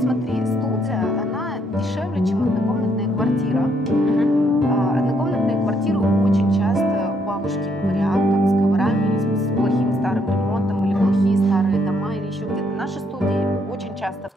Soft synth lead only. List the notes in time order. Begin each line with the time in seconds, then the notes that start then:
Already playing: B3
0.31 A3
2.15 F#3 G3
2.27 G3
2.39 B3
2.48 A3
3.20 B3
3.54 C4
3.91 D4
4.64 B3
5.27 B3
5.34 A3
5.88 G3
7.82 G3
7.87 F#3
7.95 G3
8.79 B3
8.87 A3
9.57 B3
10.10 A3
10.28 G3